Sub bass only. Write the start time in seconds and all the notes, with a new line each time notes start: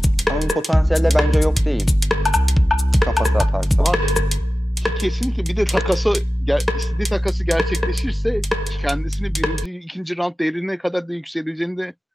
Already playing: D#1
0.73 C2
1.56 G1
2.34 C2
2.56 C2
3.40 G1
4.17 G1
4.39 A#1
8.06 G1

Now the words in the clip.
Ama bir potansiyel de bence yok değil. Kafası atarsa. Var ki kesinlikle bir de takası istediği takası gerçekleşirse kendisini birinci, ikinci round değerine kadar da yükseleceğini de